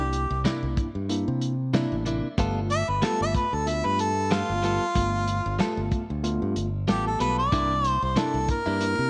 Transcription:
Already playing: C2 A#3 D4 E4 G4
0.13 closed hi-hat
0.30 C2
0.45 C3 A#3 D4 E4, snare, closed hi-hat
0.63 C2
0.77 kick, closed hi-hat
0.95 G2
1.09 A#3 D4 E4, closed hi-hat
1.28 C3
1.41 closed hi-hat
1.73 C3 A#3 D4 E4, snare, closed hi-hat
1.92 A1
2.05 C3 A#3 D4 E4, closed hi-hat
2.38 G1 G3 A3 B3 F4 A4, kick, closed hi-hat
2.70 E5, closed hi-hat
2.88 G1 B4
3.02 G3 A3 B3 F4 A4, snare, closed hi-hat
3.21 G1 E5
3.34 B4, kick, closed hi-hat
3.53 D2 A4
3.67 A3 B3 F4 E5, closed hi-hat
3.85 G2 B4
3.99 A4, closed hi-hat
4.31 G3 A3 B3 F4 A4, snare, closed hi-hat
4.50 G1
4.63 G3 B3 F4 A4, closed hi-hat
4.95 G1 A3 B3 F4, kick, closed hi-hat
5.27 closed hi-hat
5.46 G1
5.59 G3 A3 B3 F4 A4, snare, closed hi-hat
5.77 G1
5.92 kick, closed hi-hat
6.10 D2
6.23 A3 B3 F4, closed hi-hat
6.42 G2
6.56 G1, closed hi-hat
6.88 A1 G3 A3 B3 F4 G4 A4, snare, closed hi-hat
7.08 A4
7.19 B1 G3 B3 F4 A4 B4, closed hi-hat
7.39 D5
7.52 C2 C3 A#3 D4 E4, kick, closed hi-hat
7.84 closed hi-hat
7.89 C5
8.02 C2 C5
8.16 C3 A#3 D4 E4 A4, snare, closed hi-hat
8.34 C2
8.49 A#4, kick, closed hi-hat
8.66 G2 A#3 D4 E4
8.80 A#3 D4 E4, closed hi-hat
8.99 C3

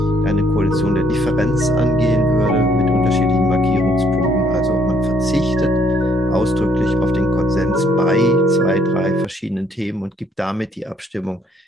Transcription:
Already playing: G#1 G#2 D#3 D#4 G#4
0.72 B1 B2 D#3 D#4 F#4 B4
1.61 D#5
2.49 A#1 A#2 F#3 C#4 F#4 F#5
3.80 E5
4.24 B1 B2 F#3 D#4 F#4 D#5
5.57 C#5
6.01 B4
6.88 B4
7.75 C#3 F#3 E4 F#4 A#4
8.61 C#5

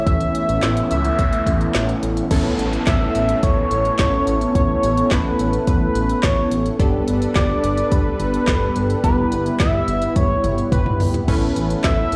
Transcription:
Already playing: E3 A3 C#4 E4
0.07 A1 B3 E5, kick, closed hi-hat, noise sweep
0.21 closed hi-hat
0.35 closed hi-hat
0.49 A1, closed hi-hat
0.63 A1, snare, clap, closed hi-hat
0.77 closed hi-hat
0.91 C#2 E5, closed hi-hat
1.05 closed hi-hat
1.19 A1, kick, closed hi-hat
1.33 closed hi-hat
1.46 A1, kick, closed hi-hat
1.61 closed hi-hat
1.75 A1, snare, clap, closed hi-hat
1.89 closed hi-hat
2.03 A1, closed hi-hat
2.17 closed hi-hat
2.31 A1 A3 B3 C#4 E4 A4, kick, closed hi-hat, crash, downlifter
2.59 A1, closed hi-hat
2.73 closed hi-hat
2.87 A1 E5, kick, snare, clap, closed hi-hat
3.15 A1, closed hi-hat
3.29 closed hi-hat
3.43 A1 C#5, kick, closed hi-hat
3.71 A1, closed hi-hat
3.85 closed hi-hat
3.99 A1, kick, snare, clap, closed hi-hat
4.27 A1, closed hi-hat
4.41 closed hi-hat
4.55 A1 C#5, kick, closed hi-hat
4.83 A1, closed hi-hat
4.97 closed hi-hat
5.11 A1 B4, kick, snare, clap, closed hi-hat
5.39 A1, closed hi-hat
5.53 closed hi-hat
5.67 A1 B4, kick, closed hi-hat
5.95 A1, closed hi-hat
6.09 closed hi-hat
6.23 A1 C#5, kick, snare, clap, closed hi-hat
6.51 A1, closed hi-hat
6.66 closed hi-hat
6.79 G1 G3 B3 D4 G4 A4 B4, kick, closed hi-hat
7.08 G1, closed hi-hat
7.22 closed hi-hat
7.36 G1 D5, kick, snare, clap, closed hi-hat
7.64 G1, closed hi-hat
7.77 closed hi-hat
7.92 G1 B4, kick, closed hi-hat
8.20 G1, closed hi-hat
8.34 closed hi-hat
8.48 G1, kick, snare, clap, closed hi-hat
8.76 G1, closed hi-hat
8.90 closed hi-hat
9.04 G1 B3 E4 G4 B4, kick, closed hi-hat
9.32 G1, closed hi-hat
9.46 closed hi-hat
9.60 G1 E5, kick, snare, clap, closed hi-hat
9.88 G1, closed hi-hat
10.02 closed hi-hat
10.16 G1 C#5, kick, closed hi-hat, high tom
10.44 G1, closed hi-hat, mid tom
10.58 closed hi-hat
10.72 G1 B4, kick, closed hi-hat, mid tom
10.86 mid tom
11.00 G1, floor tom, open hi-hat
11.14 closed hi-hat, floor tom
11.28 A1 A3 C#4 E4 A4 B4, kick, crash
11.56 A1, closed hi-hat
11.70 closed hi-hat
11.84 A1 E5, kick, snare, clap, closed hi-hat
12.12 A1, closed hi-hat

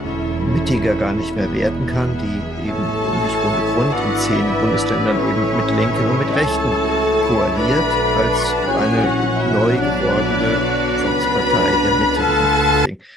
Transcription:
0.03 E1 E2 C#4 E4 A4 E5
0.47 C#4 A4 E5
1.36 E1 E2 B3 G#4 E5
1.81 B3 G#4 E5
2.67 A1 E3 A3 C#4 E4 A4 C#5 A5 E6
3.10 F#4
3.52 E4
3.91 G#1 B3 D4 F#4 B4 D5 F#5
4.33 E4 E5
4.72 D4 D5
5.12 A1 A3 C#4 C#5
6.39 C#2 A4 A5
6.81 F#4
7.19 E4
7.56 B1 D3 D4 F#4 B4 D5 B5 F#6
8.35 C#6
8.43 B5
8.51 A5
8.60 B5
8.67 A#1 E3 F#3 C#4 E4 G#4 C#5 G#5
9.02 F#4 F#5
9.39 E4 E5
9.78 B1 D3 B3 D4 B4 D5
10.20 E4
10.62 F#4
11.03 C#2 D4 B4 B5
12.18 D2 B3 F4 A4 A5 F6

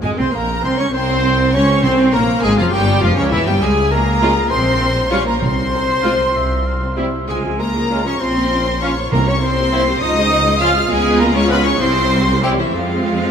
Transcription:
0.02 G#1 G#3 G#4 G#5
0.17 C2 C4 C5 C6
0.32 A#1 A#3 A#4 A#5
0.63 C2 C4 C5 C6
0.77 C#2 C#4 C#5 C#6
0.92 C2 C4 C5 C6
1.52 C#2 C#4 C#5 C#6
1.82 C2 C3 C4 C5 C6
2.13 A#1 A#3 A#4 A#5
2.43 G#1 G#3 G#4 G#5
2.58 F1 F3 F4 F5
2.71 G1 G3 G4 G5
3.01 F1 F3 F4 F5
3.15 C#2 C#3 C#4 C#5
3.30 E1 E3 E4 E5
3.35 E4
3.45 G1 G3 G4 G5
3.60 C#2 G#3 G#4 G#5
3.90 A#3 A#4 A#5
3.94 A#4
4.21 G#3 C#4 F4
4.50 A#1 C4 C5 C6
5.10 G3 C#4 F4 C#5 C#6
5.25 A#3 A#4 A#5
5.40 C2 C3 C4 C5 C6
6.02 G#3 C4 F4
6.35 C2 E5
6.67 F5
6.96 G3 C4 E4 E5
7.28 C#2 G#3 F4 G#4 G#5
7.44 F3 G#4
7.58 G#3 A#3 F4 A#4 A#5
7.74 F3 G#4
7.89 G#3 C#4 F4
8.04 F3 C#4 G#4 C#5 C#6
8.19 A#1 C4 C#4 F4 C5 C6
8.36 A#3 C#4
8.51 C#4 F4
8.67 A#3 C#4
8.80 A#3 C#4 F4 C#5 C#6
8.96 A#3 C#4
9.10 C2 C3 A#3 C4 E4 A#4 A#5
9.25 A#3 C#4 G4 C#5 C#6
9.40 C4 E4 C5 C6
9.57 A#3 G4
9.71 A#3 C4 E4
9.85 A#3 G4
10.01 C#2 F3 D#4 F4 D#5 D#6
10.16 G#3 G#4
10.30 F3 F4
10.44 G#3 G#4
10.60 F3 G#3 C#4 F4 F5 F6
10.75 G#3 G#4
10.89 C#2 G#3 B3 F4 G#4 G#5
11.20 A#3 A#4 A#5
11.34 G#3 C#4 C#5 C#6
11.49 B3 C#4 F4 B4 B5
11.64 C#4 C#5 C#6
11.79 C2 G3 C4 E4 C5 C6
12.26 C#4
12.42 G3 C4 E4 G4 G5
12.58 E3 E4 E5
12.73 F2 F3 G#3 C4 F4 F5

